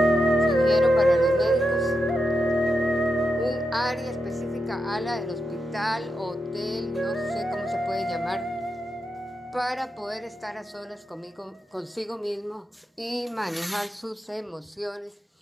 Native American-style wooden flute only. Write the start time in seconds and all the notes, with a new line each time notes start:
Already playing: D#5
0.55 C5
1.59 C#5
2.09 F5
2.16 D#5
6.95 C#5
7.15 D#5
7.30 F5
7.42 F#5
7.53 D#5
7.66 F5
9.04 F#5
9.67 F#5
9.75 F5
10.59 D#5